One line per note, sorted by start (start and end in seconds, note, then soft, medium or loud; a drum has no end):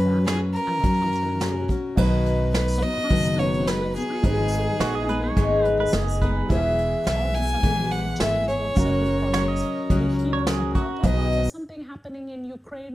0.00 0.55 F#2 medium
0.00 0.25 F#3 medium
0.00 0.26 C#4 medium
0.00 0.27 F#4 medium
0.00 0.23 B4 medium
0.00 0.27 B4 medium
0.26 0.82 F#3 medium
0.26 0.83 C#4 medium
0.26 0.83 F#4 medium
0.26 0.39 G#4 medium
0.26 0.84 B4 medium
0.26 snare loud
0.26 closed hi-hat medium
0.53 1.64 A#4 loud
0.53 closed hi-hat medium
0.83 1.69 F#2 medium
0.83 1.39 F#3 medium
0.83 1.40 C#4 medium
0.83 1.41 F#4 medium
0.83 1.41 A#4 medium
0.83 kick loud
0.83 closed hi-hat medium
1.12 closed hi-hat medium
1.40 1.69 F#3 medium
1.40 1.69 C#4 medium
1.40 1.68 F#4 medium
1.40 1.67 A#4 medium
1.40 snare loud
1.40 closed hi-hat medium
1.68 1.97 C#4 soft
1.68 1.98 F#4 medium
1.68 1.97 A#4 soft
1.68 kick medium
1.68 closed hi-hat medium
1.96 2.82 B1 medium
1.96 2.54 B2 medium
1.96 2.54 D#3 medium
1.96 2.52 F#3 medium
1.96 2.54 B3 medium
1.96 3.35 D#4 medium
1.96 2.55 D#4 medium
1.96 3.36 F#4 medium
1.96 2.50 B4 medium
1.96 2.55 B4 medium
1.96 3.37 B4 medium
1.96 kick loud
1.96 crash medium
2.26 closed hi-hat medium
2.53 2.82 F#3 medium
2.53 2.82 B3 medium
2.53 2.81 D#4 medium
2.53 2.84 B4 loud
2.53 2.80 B4 medium
2.53 snare loud
2.53 closed hi-hat medium
2.81 3.10 F#3 soft
2.81 3.10 B3 soft
2.81 3.10 D#4 soft
2.81 3.10 B4 soft
2.81 3.40 D#5 loud
2.81 closed hi-hat medium
3.10 3.95 F#1 medium
3.10 3.67 B2 medium
3.10 3.67 D#3 medium
3.10 3.65 F#3 medium
3.10 3.67 B3 medium
3.10 3.67 D#4 medium
3.10 3.68 B4 medium
3.10 kick loud
3.10 closed hi-hat medium
3.38 4.21 D#4 soft
3.38 4.24 F#4 soft
3.38 4.24 B4 soft
3.38 3.69 C#5 loud
3.38 closed hi-hat medium
3.67 3.95 F#3 medium
3.67 3.96 B3 medium
3.67 3.95 D#4 medium
3.67 3.95 B4 medium
3.67 3.94 B4 medium
3.67 snare loud
3.67 closed hi-hat medium
3.95 4.24 F#3 soft
3.95 4.23 B3 soft
3.95 4.23 D#4 soft
3.95 5.61 G#4 medium
3.95 4.24 B4 soft
3.95 closed hi-hat medium
4.23 4.66 G#1 loud
4.23 4.80 G#2 medium
4.23 4.80 D#3 medium
4.23 4.79 G#3 medium
4.23 4.80 B3 medium
4.23 6.46 D#4 medium
4.23 4.80 D#4 medium
4.23 6.47 G#4 medium
4.23 4.81 G#4 medium
4.23 6.47 B4 medium
4.23 kick loud
4.23 closed hi-hat medium
4.52 closed hi-hat medium
4.79 5.28 A#1 medium
4.79 5.08 G#3 medium
4.79 5.09 B3 medium
4.79 5.08 D#4 medium
4.79 4.94 F#4 medium
4.79 5.07 G#4 medium
4.79 snare loud
4.79 closed hi-hat medium
4.95 5.09 G#4 medium
5.08 5.36 G#3 soft
5.08 5.36 B3 soft
5.08 5.37 D#4 soft
5.08 5.37 G#4 medium
5.08 5.23 B4 medium
5.08 closed hi-hat medium
5.24 5.65 C#5 loud
5.37 5.85 G#1 medium
5.37 5.94 G#2 medium
5.37 5.94 D#3 medium
5.37 5.92 G#3 medium
5.37 5.93 B3 medium
5.37 5.94 D#4 loud
5.37 5.94 G#4 loud
5.37 kick loud
5.37 closed hi-hat medium
5.65 5.78 B4 loud
5.65 closed hi-hat medium
5.80 5.94 B4 medium
5.93 6.42 F#1 medium
5.93 6.22 G#3 medium
5.93 6.22 B3 medium
5.93 6.21 D#4 medium
5.93 6.21 G#4 medium
5.93 snare loud
5.93 closed hi-hat medium
6.22 6.50 G#3 soft
6.22 6.50 B3 soft
6.22 6.50 D#4 medium
6.22 6.50 G#4 medium
6.22 6.49 B4 medium
6.22 kick medium
6.22 closed hi-hat medium
6.49 6.93 E1 medium
6.49 7.07 E3 medium
6.49 7.05 G#3 medium
6.49 7.06 B3 medium
6.49 8.72 E4 medium
6.49 7.06 E4 medium
6.49 8.73 G#4 medium
6.49 7.07 G#4 medium
6.49 8.74 B4 medium
6.49 7.03 E5 medium
6.49 kick loud
6.49 closed hi-hat medium
6.79 closed hi-hat medium
7.06 7.55 B1 medium
7.06 7.35 G#3 medium
7.06 7.35 B3 medium
7.06 7.35 E4 medium
7.06 7.34 G#4 medium
7.06 7.36 E5 loud
7.06 snare loud
7.06 closed hi-hat medium
7.34 7.63 B3 soft
7.34 7.63 E4 soft
7.34 7.63 G#4 soft
7.34 7.93 G#5 loud
7.34 closed hi-hat medium
7.63 8.12 A#1 medium
7.63 8.20 E3 medium
7.63 8.19 G#3 medium
7.63 8.20 B3 medium
7.63 8.21 E4 medium
7.63 8.21 G#4 medium
7.63 kick medium
7.63 closed hi-hat medium
7.91 8.21 F#5 loud
7.91 closed hi-hat medium
8.20 8.68 G#1 medium
8.20 8.48 G#3 medium
8.20 8.49 B3 medium
8.20 8.48 E4 medium
8.20 8.47 G#4 medium
8.20 8.47 E5 medium
8.20 snare loud
8.20 closed hi-hat medium
8.48 8.77 B3 soft
8.48 8.77 E4 soft
8.48 8.77 G#4 soft
8.48 10.14 C#5 medium
8.48 closed hi-hat medium
8.75 9.62 F#1 medium
8.75 9.33 F#3 medium
8.75 10.99 C#4 medium
8.75 9.33 C#4 medium
8.75 11.00 F#4 medium
8.75 9.34 F#4 medium
8.75 9.34 A#4 medium
8.75 11.00 A#4 medium
8.75 kick medium
8.75 closed hi-hat medium
9.05 closed hi-hat medium
9.33 9.90 F#3 medium
9.33 9.89 C#4 medium
9.33 9.91 F#4 medium
9.33 9.90 A#4 medium
9.33 9.47 C#5 medium
9.33 snare medium
9.33 closed hi-hat medium
9.48 10.30 D#5 medium
9.62 closed hi-hat medium
9.90 10.75 C#2 medium
9.90 10.46 F#3 medium
9.90 10.46 C#4 medium
9.90 10.47 F#4 medium
9.90 10.48 A#4 medium
9.90 kick medium
9.90 closed hi-hat medium
10.19 closed hi-hat medium
10.33 10.47 C#5 medium
10.47 10.75 F#3 medium
10.47 10.76 C#4 medium
10.47 10.75 F#4 medium
10.47 10.75 G#4 medium
10.47 10.74 A#4 medium
10.47 snare loud
10.47 closed hi-hat medium
10.75 11.04 C#4 soft
10.75 11.03 F#4 medium
10.75 11.04 F#4 medium
10.75 11.03 A#4 medium
10.75 kick medium
10.75 closed hi-hat medium
11.02 11.50 B1 medium
11.02 11.50 B2 medium
11.02 11.50 D#3 medium
11.02 11.50 F#3 medium
11.02 11.50 B3 medium
11.02 11.50 D#4 medium
11.02 11.50 F#4 medium
11.02 11.50 B4 medium
11.02 11.50 D#5 medium
11.02 kick loud
11.02 closed hi-hat medium
11.32 closed hi-hat medium